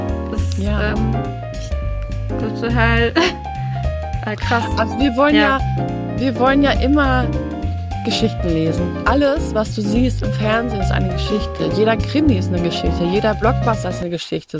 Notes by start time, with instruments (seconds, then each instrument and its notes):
Already playing: grand piano G3
0.00 grand piano A#3 C#4 F4
0.07 upright bass D#2, grand piano C#5, ride
0.37 upright bass F2, hi-hat pedal, ride
0.55 ride
0.66 upright bass C#2, ride
0.85 grand piano G3 A#3 C#4 F4
0.96 upright bass C2, grand piano G5, hi-hat pedal, ride
1.12 grand piano G#3 C4 D4 G4 F5, ride
1.24 upright bass A#1, ride
1.43 grand piano D#5
1.53 upright bass G#1, hi-hat pedal, ride
1.71 grand piano D5, muted upright bass stroke, kick, ride
1.82 upright bass G1
2.10 upright bass G#1, hi-hat pedal, ride
2.29 grand piano G#3 C4 D4 F4, ride
2.40 upright bass A#1, ride
2.68 upright bass C2, hi-hat pedal, ride
2.97 upright bass F2, ride
3.16 grand piano G#3 C4 D4 F4
3.26 upright bass D2, grand piano G#5, hi-hat pedal, ride
3.44 grand piano G5, ride
3.55 upright bass C2, ride
3.75 grand piano F5
3.83 upright bass D#2, grand piano D#5, hi-hat pedal, ride
4.02 grand piano G5, ride
4.13 upright bass A#2, ride
4.42 upright bass G2, grand piano A#5, hi-hat pedal, ride
4.59 grand piano G3 A3 C4 D#4 A5, ride
4.71 upright bass F2, ride
4.91 grand piano G5
5.00 upright bass D#2, grand piano F5, hi-hat pedal, ride
5.18 grand piano G5, ride
5.29 upright bass D2, ride
5.59 upright bass C2, grand piano G5, hi-hat pedal, ride
5.77 grand piano F3 G#3 C4 D4 F5, ride
5.88 upright bass A#1, ride
6.09 grand piano D#5
6.16 upright bass G#1, hi-hat pedal, ride
6.35 grand piano F3 G#3 B3 D4 D5, ride
6.46 upright bass G1, grand piano D5, ride
6.65 snare
6.75 upright bass D2, grand piano F5, hi-hat pedal, ride
6.93 ride
7.04 upright bass C2, grand piano D#5, ride
7.22 grand piano D#3 G3 A#3 D4 D5
7.33 upright bass D#2, grand piano C5, hi-hat pedal, ride
7.51 grand piano F5, ride
7.62 upright bass F2, ride
7.91 upright bass G2, grand piano G5, hi-hat pedal, ride
8.09 grand piano D3 F3 G#3 D4 D5 F5, ride
8.19 upright bass A#2, ride
8.38 grand piano D#5, kick
8.48 upright bass G#2, hi-hat pedal, ride
8.66 grand piano D3 F3 G#3 C4 D5, ride
8.77 upright bass F2, grand piano G#4 C5, ride
8.95 grand piano D5
9.06 upright bass D#2, grand piano C5, hi-hat pedal, ride
9.24 grand piano A#4, muted upright bass stroke, ride
9.36 upright bass D2, grand piano D3 F3 G#3 C4, ride
9.65 upright bass A#1, hi-hat pedal, ride
9.84 grand piano D3 F3 G#3 C4, ride
9.94 upright bass G#1, ride
10.24 upright bass C2, grand piano C5, hi-hat pedal, ride
10.42 grand piano D#5, ride
10.47 grand piano G4
10.52 upright bass D#2, ride
10.62 upright bass C#2
10.71 upright bass A#1, grand piano G5
10.80 upright bass C2, grand piano F5, hi-hat pedal, ride
11.01 ride
11.09 upright bass C#2, grand piano D#5, ride
11.14 grand piano G4
11.26 grand piano C#5, muted upright bass stroke, snare, ride
11.40 upright bass D#2, hi-hat pedal
11.57 grand piano F3 G#3 C#5, snare, ride
11.61 grand piano C4 D4
11.69 upright bass A#2, grand piano G#4 C5, ride
11.87 grand piano D5
11.99 upright bass G#2, hi-hat pedal, ride
12.17 grand piano F3 G#3 C4 D4
12.26 upright bass G2, ride
12.57 upright bass F2, grand piano F3 G#3 C4 F4 D5, hi-hat pedal, ride
12.71 grand piano D#5 F5
12.77 grand piano C#5
12.85 upright bass D#2, grand piano F3 G3 A#3 C#4, ride
13.03 grand piano G#5, muted upright bass stroke
13.13 upright bass C#2, grand piano G5, hi-hat pedal, ride
13.33 ride
13.42 upright bass C2, grand piano C#5 F5, ride
13.62 grand piano D#5, snare
13.73 upright bass A#1, hi-hat pedal, ride
13.90 grand piano D#5, snare, ride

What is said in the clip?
Das ja. ähm, total äh, krass. Also wir wollen ja. ja, wir wollen ja immer Geschichten lesen. Alles, was du siehst im Fernsehen, ist eine Geschichte. Jeder Krimi ist eine Geschichte. Jeder Blockbuster ist eine Geschichte.